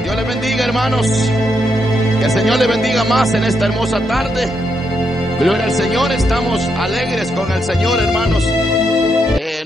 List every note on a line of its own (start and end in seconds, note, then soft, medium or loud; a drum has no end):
0.05 4.12 A1 medium
0.05 4.12 A2 medium
0.05 4.12 C4 medium
0.05 4.12 A4 soft
0.05 4.12 E5 medium
0.05 taiko medium
4.14 8.05 F1 soft
4.14 8.06 F2 medium
4.14 8.01 C4 soft
4.14 7.71 A4 soft
4.14 7.71 F5 soft
4.14 taiko soft
6.20 taiko medium
7.49 taiko low-mid medium
7.74 8.23 F4 medium
7.74 8.22 F5 soft
7.74 8.23 F5 medium
7.74 taiko low-mid medium
8.00 taiko low medium
8.24 8.34 A1 medium
8.24 8.98 A2 medium
8.24 8.33 A2 medium
8.24 9.38 A2 medium
8.24 9.38 A3 medium
8.24 9.38 C4 medium
8.24 9.38 E4 medium
8.24 9.27 E4 medium
8.24 9.38 A4 medium
8.24 9.38 C5 medium
8.24 9.28 E5 medium
8.24 9.27 E5 medium
8.24 taiko medium
8.77 8.86 A1 soft
8.77 8.85 A2 soft
9.02 9.10 A1 soft
9.02 9.11 A2 soft
9.28 9.36 A1 medium
9.28 9.36 A2 medium
9.28 9.38 A3 soft
9.28 9.38 D4 medium
9.28 9.38 D5 medium
9.28 taiko medium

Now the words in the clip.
Dios les bendiga, hermanos. Que el Señor le bendiga más en esta hermosa tarde. Gloria al Señor. Estamos alegres con el Señor, hermanos. Eh,